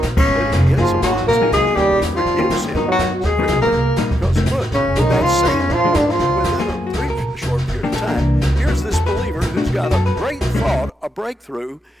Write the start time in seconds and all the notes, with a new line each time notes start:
0.02 A#1, kick, snare, hi-hat pedal
0.17 C#3 G#3 B3 C#4 F4, kick, crash
0.27 G#1, brush sweep
0.52 F1 G#3 B3 F4, kick, snare, hi-hat pedal
0.66 snare
0.77 F#1 F3 F#3 A#3 D#4 F4 G#4, brush sweep, kick, snare
1.02 G#1 F#3 F#4, kick, snare, hi-hat pedal
1.17 snare
1.27 A#1 A#3 A#4, brush sweep, kick, snare
1.42 F#3 A#3 D#4 G#4
1.51 C#2 G#3 G#4, kick, snare, hi-hat pedal
1.65 muted upright bass stroke, snare
1.75 D#2 D#3 G3 A#3 C#4 G4, brush sweep, kick, snare
1.84 C#2
1.91 A#1
2.01 E2, kick, snare, hi-hat pedal
2.16 F3 F4, snare
2.25 F2, brush sweep, kick, snare
2.39 D#3 A#3 C#4 G4, muted upright bass stroke
2.50 G2, kick, snare, hi-hat pedal
2.64 snare
2.73 G#2 D#3 F#3 B3 D#4, brush sweep, kick, snare
2.88 F#3 F#4
2.98 F#2, kick, snare, hi-hat pedal
3.19 F#3 F#4
3.23 D#2 G#3 G#4, brush sweep, kick, snare
3.39 F#3 B3 D#4
3.47 C#2, kick, snare, hi-hat pedal
3.55 B1
3.61 G#1 A#3 A#4, snare
3.72 C2, brush sweep, kick, snare
3.96 A#1 G3 A#3 D#4, kick, snare, hi-hat pedal
4.11 kick, snare
4.22 F1, brush sweep, kick, snare
4.36 D#3 A3 C4, snare
4.46 A1, kick, snare, hi-hat pedal
4.60 snare
4.71 A#1 C#3 C#4, brush sweep, kick, snare
4.80 G#1
4.87 F1
4.95 B1 D#3 D#4, kick, snare, hi-hat pedal
5.11 F3 G#3 C#4, snare
5.20 C#2 F3 F4, brush sweep, kick, snare
5.45 F2 C#3 C#4, kick, snare, hi-hat pedal
5.59 snare
5.70 A#2 F3 F4, brush sweep, kick, snare
5.85 F3 G#3 D4
5.94 G#2 D3 D4, kick, snare, hi-hat pedal
6.10 F3 F4, snare
6.19 C#2, brush sweep, kick, snare
6.44 F2, kick, snare, hi-hat pedal
6.59 F#3 A#3 F4 G#4, muted upright bass stroke, snare
6.68 F#2, brush sweep, kick, snare
6.87 F#4
6.93 C#2, kick, snare, hi-hat pedal
6.98 A4
7.07 A#4, snare
7.17 A#1, brush sweep, kick, snare
7.33 muted upright bass stroke
7.41 F1, kick, snare, hi-hat pedal
7.57 snare
7.68 G1, brush sweep, kick, snare
7.83 F3 A#3 D4 G4, muted upright bass stroke
7.92 A#1 A4, kick, snare, hi-hat pedal
8.07 E3 A#3 D4 A#4, snare
8.17 C2, brush sweep, kick, snare
8.41 C#2, kick, snare, hi-hat pedal
8.56 snare
8.66 D2 D3 F#3 B3 E4, brush sweep, kick, snare
8.82 F#4
8.91 E2 A4, kick, snare, hi-hat pedal
9.06 B4, snare
9.16 F#2, brush sweep, kick, snare
9.24 D2
9.34 B1
9.41 A2, kick, snare, hi-hat pedal
9.57 A3 D4 F#4, snare
9.66 B2, brush sweep, kick, snare
9.84 F#4
9.91 F#2 A4, kick, snare, hi-hat pedal
10.05 B4, snare
10.16 E2, brush sweep, kick, snare
10.30 muted upright bass stroke
10.41 B1, kick, snare, hi-hat pedal
10.55 G#3 C#4 E4, snare
10.66 C#2, brush sweep, kick, snare